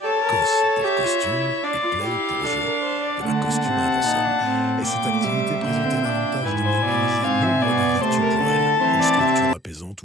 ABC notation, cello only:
X:1
M:4/4
L:1/8
Q:1/4=75
K:Dphr
V:1 name="Cello" clef=bass
z8 | D, C, B,, A,, B,, C, D, B,, | ^G,, =B,, G,, B,, C, D, =E, C, |]